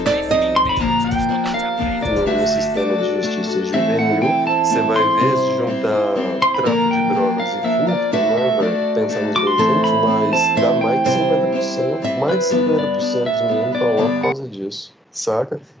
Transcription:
0.06 C4 D#4 A4 D5
0.30 F3 C4 D#4 A4 D#5
0.56 C6
0.69 B5
0.80 A#2 D3 F3 A#3 D4 A#4 A#5
1.04 G5
1.29 F3 A#3 D4 A#4
1.53 F3 A#3 D4 A#4 F5
1.77 F3 A#3 D4 A#4
2.01 F3 A#3 D4 A#4 D5
2.26 D3 A3 D4 F#4 A4 E5
2.74 A3 D4 F#4 A4 D5
2.98 D4 F#4 A4
3.23 A3 D4 F#4 A4
3.47 D4 F#4 A4
3.72 A2 E3 A3 C4 E4 A4 E5
3.99 F#5
4.21 A3 C4 E4 A4 G5
4.45 A3 C4 E4 A4 A5
4.70 A3 C4 E4 A4
4.94 A3 C4 E4 A4 C6
5.19 C3 G3 C4 E4 C5
5.67 G3 C4 E4 C5
5.92 C4 E4 C5
6.16 G3 C4 E4 C5
6.40 C4 E4 C5 C6
6.54 B5
6.65 A#2 D3 F3 A#3 D4 A#4 A#5
6.91 G5
7.13 F3 A#3 D4 A#4
7.38 F3 A#3 D4 A#4 F5
7.63 F3 A#3 D4 A#4 E5
7.87 F3 A#3 D4 A#4 D5
8.12 D3 A3 D4 F#4 A4 B4 E5
8.38 E5
8.60 A3 D4 F#4 A4 D5
9.09 A3 D4 F#4 A4
9.34 D4 F#4 A4 D6
9.47 C6
9.58 A2 E3 A3 C4 E4 A4 C5
9.84 B5
10.07 A3 C4 E4 C5
10.31 A3 C4 E4 C5 A5
10.55 A3 C4 E4 C5 E5
10.81 G5
11.04 C3 G3 C4 E4 C5
11.52 G3 C4 E4 C5
11.78 C4 E4 C5
12.02 G3 C4 E4 C5 E5
12.26 C4 E4 B4 C5
12.50 G2 D3 G3 B3 D4 B4
12.79 D5
12.99 G3 B3 D4 B4
13.24 G3 B3 D4 B4 E5
13.48 G3 B3 D4 B4
13.72 G3 B3 D4 B4 D5
13.97 G2 D3 G3 B3 D4 B4
14.23 F#5

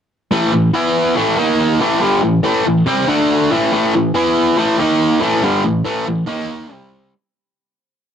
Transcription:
0.31 A2 E3 A3
0.53 A2 E3
0.73 E3 B3 E4
1.16 A2 E3 A3
1.37 D#3 A#3 D#4
1.80 A2 E3 A3
2.00 G2 D3 G3
2.22 A2 E3
2.43 A2 E3 A3
2.65 A2 E3
2.86 C3 G3 C4
3.07 D3 A3 D4
3.51 A2 E3 A3
3.72 A2 E3 A3
3.94 A2 E3
4.14 E3 B3 E4
4.57 A2 E3 A3
4.78 D#3 A#3 D#4
5.21 A2 E3 A3
5.43 G2 D3 G3
5.64 A2 E3
5.85 A2 E3 A3
6.06 A2 E3
6.27 D#3 A#3 D#4
6.71 C3 G3 C4

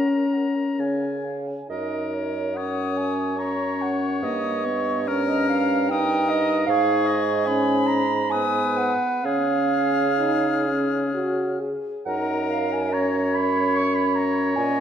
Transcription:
Already playing: C#4 A#4 F#5 A#5
0.09 A#5
0.33 F#5
0.56 A#5
0.79 C#3 F5 G#5
1.02 G#5
1.25 F5
1.48 G#5
1.69 F#2 D#4 A#4 D#5
2.14 C#5
2.55 C#4 C#5 F#5 D#6
2.97 G#5
3.37 C#4 C#5 A#5 C#6
3.82 F#5
4.21 G2 A#3 D#5 D#6
4.64 B3 C#6
5.07 C#4 A#4 C#5 F6
5.28 D#5
5.49 F5
5.89 D#4 A#4 G5 D#6
6.29 D#5
6.66 G#2 G#4 F5 C#6
7.06 D#5
7.46 C#4 G#5 B5
7.87 A#5
8.30 B3 B4 G#5 D#6
8.77 F#5
9.24 C#3 C#4 G#4 F5 F6
10.19 D#4
10.68 C#4
11.14 F#4
11.60 G#4
12.06 F#2 D#4 A#4 F#5 A#5
12.50 F5
12.72 G#5
12.92 C#4 C#5 A#5
13.34 B5
13.75 C#6
13.95 B5
14.15 A#5
14.56 A#2 C#4 D#5 G#5

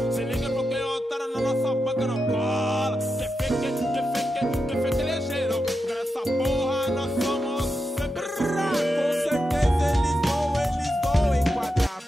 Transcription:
Already playing: A#2 C#4 F4 G#4 A#4 C5
0.16 C#5
0.46 C5
0.77 A#4
1.35 A#2 C#4 F4 G#4 C5
1.96 A#2 C#4 F4 G#4 C#5
2.16 D#5
2.27 G#2 B3 D#4 F#4 A#4
3.49 C#3 B3 D#4 F4 A#4
3.80 C#3 B3 D#4 F4 B4 F5
4.41 C#3 B3 D#4 F4 A#4 C#5
4.71 F#2 A#3 C#4 F4 G#4 C5
4.98 D#5
5.03 C#5
5.35 C5
5.65 A#4
6.25 F#2 A#3 C#4 F4 A#4 C5
6.86 F#2 A#3 C#4 F4 G#4 C#5
7.06 C#5
7.17 B3 D#4 F4 F#4
7.25 G#4
8.39 E3 B3 D4 F#4 G#4
8.70 E3 B3 D4 F#4 B4 D5
9.31 E3 B3 D4 F#4 B4 F#5
9.61 D#2 C#4 F4 F#4 A#4 G#5, kick, closed hi-hat, maracas
9.80 high conga, maracas
9.93 A#5, kick, closed hi-hat, high conga, maracas
10.11 high conga, maracas
10.23 G#5, snare, closed hi-hat, low conga, maracas
10.41 closed hi-hat, maracas
10.54 F#5, closed hi-hat, low conga, maracas
10.72 maracas
10.84 F5, closed hi-hat, high conga, maracas
11.03 maracas
11.14 C#2 C#4 F4 F#4 C#5, kick, closed hi-hat, maracas
11.34 high conga, maracas
11.46 F#5, snare, closed hi-hat, maracas
11.65 maracas
11.76 C#4 F4 F#4 A#4, kick, closed hi-hat, low conga, maracas

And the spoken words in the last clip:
Se liga porque otário na nossa banca não cola. Que fique, que fique, que fique ligeiro. Porque nessa porra nós somos com certeza eles vão, eles vão enquadrar.